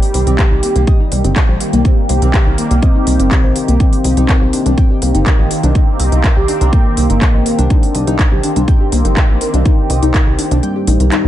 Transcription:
Already playing: analog synth pad D#3 G3 A#3 G4, soft synth lead G4
0.02 open hi-hat
0.14 analog synth bass C2, synth pluck C5, open hi-hat
0.27 analog synth bass C2, synth pluck C4, closed hi-hat
0.39 synth pluck G4, kick, clap, closed hi-hat
0.51 analog synth bass C2, synth pluck D#4
0.63 synth pluck A#3, open hi-hat
0.76 analog synth bass C2, synth pluck A#3, closed hi-hat
0.87 synth pluck D#5, kick, closed hi-hat
1.00 synth pluck D#4
1.12 analog synth bass C2, synth pluck G3, open hi-hat
1.24 analog synth bass G1, synth pluck C4, closed hi-hat
1.36 synth pluck G4, kick, clap, closed hi-hat
1.49 analog synth bass A#1, synth pluck C5
1.61 synth pluck G4, open hi-hat
1.73 analog synth bass C2, synth pluck A#3, closed hi-hat
1.85 synth pluck C4, kick, closed hi-hat
2.09 analog synth bass C2, synth pluck C5, open hi-hat
2.22 analog synth bass C2, synth pluck C4, closed hi-hat
2.34 synth pluck G4, kick, clap, closed hi-hat
2.46 analog synth bass C2, synth pluck D#4
2.58 synth pluck A#3, open hi-hat
2.71 analog synth bass C2, synth pluck A#3, closed hi-hat
2.82 soft synth lead C4, synth pluck D#5, kick, closed hi-hat
2.95 synth pluck D#4
3.07 analog synth bass C2, synth pluck G3, open hi-hat
3.20 analog synth bass G1, synth pluck C4, closed hi-hat
3.31 synth pluck G4, kick, clap, closed hi-hat
3.44 analog synth bass A#1, synth pluck C5
3.56 synth pluck G4, open hi-hat
3.68 analog synth bass C2, synth pluck A#3, closed hi-hat
3.80 soft synth lead C4, analog synth pad C4, synth pluck D#4, kick, closed hi-hat
3.93 open hi-hat
4.04 analog synth bass C2, synth pluck D#5, open hi-hat
4.17 analog synth bass C2, synth pluck D#4, closed hi-hat
4.29 synth pluck A#4, kick, clap, closed hi-hat
4.42 analog synth bass C2, synth pluck G4
4.53 synth pluck D4, open hi-hat
4.66 analog synth bass C2, synth pluck D4, closed hi-hat
4.78 synth pluck G5, kick, closed hi-hat
4.90 synth pluck G4
5.02 analog synth bass C2, synth pluck A#3, open hi-hat
5.15 analog synth bass G1, synth pluck D#4, closed hi-hat
5.26 synth pluck A#4, kick, clap, closed hi-hat
5.39 analog synth bass A#1, synth pluck D#5
5.51 synth pluck A#4, open hi-hat
5.63 analog synth bass C2, synth pluck D4, closed hi-hat
5.75 synth pluck D#4, kick, closed hi-hat
6.00 analog synth bass C2, synth pluck D#5, open hi-hat
6.12 analog synth bass C2, synth pluck D#4, closed hi-hat
6.24 synth pluck A#4, kick, clap, closed hi-hat
6.37 analog synth bass C2, synth pluck G4
6.48 synth pluck D4, open hi-hat
6.61 analog synth bass C2, synth pluck D4, closed hi-hat
6.73 soft synth lead A#3, synth pluck G5, kick, closed hi-hat
6.85 synth pluck G4
6.97 analog synth bass C2, synth pluck A#3, open hi-hat
7.10 analog synth bass G1, synth pluck D#4, closed hi-hat
7.22 synth pluck A#4, kick, clap, closed hi-hat
7.34 analog synth bass A#1, synth pluck D#5
7.46 synth pluck A#4, open hi-hat
7.59 analog synth bass C2, synth pluck D4, closed hi-hat
7.70 soft synth lead D4, synth pluck D#4, kick, closed hi-hat
7.83 open hi-hat
7.95 analog synth bass C2, synth pluck D#5, open hi-hat
8.07 analog synth bass C2, synth pluck D#4, closed hi-hat
8.19 synth pluck A#4, kick, clap, closed hi-hat
8.32 analog synth bass C2, synth pluck G4
8.43 synth pluck D4, open hi-hat
8.56 analog synth bass C2, synth pluck D4, closed hi-hat
8.68 synth pluck G5, kick, closed hi-hat
8.81 synth pluck G4
8.92 analog synth bass C2, synth pluck A#3, open hi-hat
9.05 analog synth bass G1, synth pluck D#4, closed hi-hat
9.17 synth pluck A#4, kick, clap, closed hi-hat
9.29 analog synth bass A#1, synth pluck D#5
9.41 synth pluck A#4, open hi-hat
9.54 analog synth bass C2, synth pluck D4, closed hi-hat
9.65 synth pluck D#4, kick, closed hi-hat
9.90 analog synth bass C2, synth pluck D#5, open hi-hat
10.03 analog synth bass C2, synth pluck D#4, closed hi-hat
10.14 synth pluck A#4, kick, clap, closed hi-hat
10.27 analog synth bass C2, synth pluck G4
10.39 synth pluck D4, open hi-hat
10.51 analog synth bass C2, synth pluck D4, closed hi-hat
10.63 soft synth lead G3, synth pluck G5, closed hi-hat
10.76 synth pluck G4
10.87 analog synth bass A#1, synth pluck D#4, open hi-hat
11.00 analog synth bass C2, synth pluck A#4, closed hi-hat
11.12 synth pluck D#4, clap, closed hi-hat

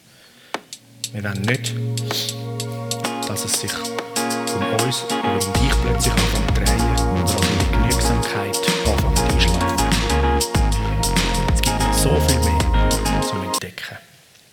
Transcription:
0.53 analog synth pad A#2 A#3 G#4 C#5, ambient pad A#4, kick
0.64 ambient pad F5
0.72 ambient pad C#6, closed hi-hat
0.80 ambient pad A#5
1.04 closed hi-hat
1.35 closed hi-hat
1.44 closed hi-hat
1.48 kick
1.54 closed hi-hat
1.66 closed hi-hat
1.97 closed hi-hat
2.11 kick
2.29 closed hi-hat
2.60 closed hi-hat
2.91 closed hi-hat
3.04 clean electric guitar A#3 C#4 F4 G#4, analog synth pad A#4, kick, shaker
3.23 closed hi-hat, shaker
3.54 kick, closed hi-hat, shaker
3.68 shaker
3.84 closed hi-hat, shaker
3.99 kick
4.16 clean electric guitar A#3 C#4 F4 G#4, closed hi-hat, shaker
4.30 shaker
4.47 closed hi-hat, shaker
4.61 clean electric guitar A#3 C#4 F4 C#5
4.79 clean electric guitar A#3 C#4 F4 G#4, kick, closed hi-hat, shaker
4.93 shaker
5.10 clean electric guitar A#3 C#4 F4 G#4, closed hi-hat, shaker
5.23 clean electric guitar A#3 C#4 F4 G#4
5.41 closed hi-hat, shaker
5.54 wobble bass A#1, clean electric guitar A#3 C#4 F4 G#4, analog synth pad F4 A#4 C#5 G#5, kick, crash, shaker
5.72 closed hi-hat, shaker
5.95 cross-stick
6.03 wobble bass G#1, cross-stick, closed hi-hat, shaker
6.17 snare, shaker
6.35 closed hi-hat, shaker
6.48 wobble bass A#1, kick
6.66 clean electric guitar A#3 C#4 F4 G#4, closed hi-hat, shaker
6.79 clean electric guitar A#3 C#4 F4 G#4, shaker
6.98 closed hi-hat, shaker
7.11 wobble bass F2
7.27 closed hi-hat, shaker
7.32 closed hi-hat
7.38 closed hi-hat, shaker
7.42 snare
7.60 kick, closed hi-hat, shaker
7.73 wobble bass A#1, clean electric guitar A#3 C#4 F4 A#4
7.91 wobble bass A#1, closed hi-hat, shaker
8.04 clean electric guitar A#3 C#4 F4 G#4, analog synth pad A#5, shaker
8.22 closed hi-hat, shaker
8.37 cross-stick
8.54 closed hi-hat, shaker
8.67 snare, shaker
8.85 wobble bass C#2, closed hi-hat, shaker
8.98 kick
9.16 wobble bass A#1, clean electric guitar A#3 C#4 F4 G#4, closed hi-hat, shaker
9.29 wobble bass F2, kick, shaker
9.48 closed hi-hat, shaker
9.54 closed hi-hat
9.60 clean electric guitar A#3 C#4 F4 C#5, closed hi-hat
9.69 closed hi-hat
9.78 wobble bass G#1, clean electric guitar A#3 C#4 F4 G#4, closed hi-hat, shaker
9.92 snare, shaker
10.09 wobble bass C#2, clean electric guitar A#3 C#4 F4 G#4, closed hi-hat, shaker
10.23 clean electric guitar A#3 C#4 F4 G#4
10.41 closed hi-hat, shaker
10.54 wobble bass G#1, clean electric guitar A#3 C4 D#4 G#4, analog synth pad G#4 C5 D#5 A#5, ambient pad G#4, kick, shaker
10.72 closed hi-hat, shaker
10.85 cross-stick
10.97 ambient pad D#5
11.03 wobble bass F1, cross-stick, closed hi-hat, shaker
11.16 snare, shaker
11.34 closed hi-hat, shaker
11.48 wobble bass G#1, ambient pad C6, kick
11.65 clean electric guitar A#3 C4 D#4 G#4, closed hi-hat, shaker
11.80 clean electric guitar A#3 C4 D#4 G#4, shaker
11.97 closed hi-hat, shaker
12.10 wobble bass D#2
12.29 closed hi-hat, shaker
12.43 shaker
12.60 kick, closed hi-hat, shaker
12.73 wobble bass G#1, clean electric guitar A#3 C4 D#4 A#4
12.91 wobble bass G#1, closed hi-hat, shaker
13.05 clean electric guitar A#3 C4 D#4 G#4, shaker
13.22 closed hi-hat, shaker
13.36 cross-stick
13.54 closed hi-hat, shaker

